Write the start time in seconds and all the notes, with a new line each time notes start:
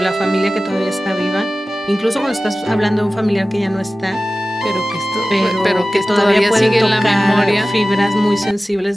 Already playing: G3 D4 G4 E5
0.23 D4
0.70 B3 D5
1.19 D4
1.67 G4 D5
2.16 D4 F#5
2.66 A2 G4
3.16 A3
3.65 G4
4.12 A3 A5
4.61 C4 C6
4.90 D6
4.94 C6
5.11 A3
5.22 B5 C6
5.57 G4 B5
6.07 A3
6.54 B2 G4 A5
7.03 D4
7.50 G4 B5
7.96 D4
8.42 A3 G5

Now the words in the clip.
la familia que todavía está viva. Incluso cuando estás hablando de un familiar que ya no está, pero que esto pero, que, todavía, puede sigue tocar en la memoria fibras muy sensibles